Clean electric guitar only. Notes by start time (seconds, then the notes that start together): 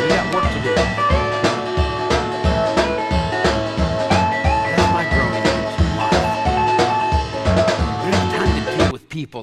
0.11 E5
0.33 D5
0.45 E5
0.66 B4
0.78 E5
0.98 D5
1.10 D5
2.77 B4
2.98 A4
3.32 F#4
3.44 E4
4.10 A5
4.32 E5
4.45 A5
4.64 E5
4.78 A5
4.99 E5
5.11 E5
6.01 A5
6.13 F#5
6.24 A5
6.35 A5
6.46 F#5
6.57 A5
6.68 A5
6.79 F#5
6.90 A5
7.01 A5
8.34 A4
8.67 C5
8.79 D5